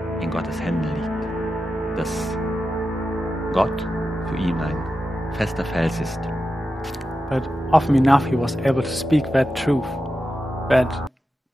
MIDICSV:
0, 0, Header, 1, 4, 480
1, 0, Start_track
1, 0, Tempo, 500000
1, 10629, End_track
2, 0, Start_track
2, 0, Title_t, "Synth texture"
2, 0, Program_c, 0, 99
2, 0, Note_on_c, 0, 69, 67
2, 6509, Note_off_c, 0, 69, 0
2, 10629, End_track
3, 0, Start_track
3, 0, Title_t, "Ambient pad"
3, 0, Program_c, 1, 92
3, 0, Note_on_c, 1, 57, 69
3, 0, Note_on_c, 1, 64, 70
3, 0, Note_on_c, 1, 71, 71
3, 6479, Note_off_c, 1, 57, 0
3, 6483, Note_off_c, 1, 71, 0
3, 6489, Note_off_c, 1, 64, 0
3, 10629, End_track
4, 0, Start_track
4, 0, Title_t, "Synth drone"
4, 0, Program_c, 2, 95
4, 0, Note_on_c, 2, 33, 62
4, 0, Note_on_c, 2, 40, 66
4, 6455, Note_off_c, 2, 40, 0
4, 6458, Note_off_c, 2, 33, 0
4, 6467, Note_on_c, 2, 40, 63
4, 6470, Note_on_c, 2, 33, 61
4, 10629, Note_off_c, 2, 33, 0
4, 10629, Note_off_c, 2, 40, 0
4, 10629, End_track
0, 0, End_of_file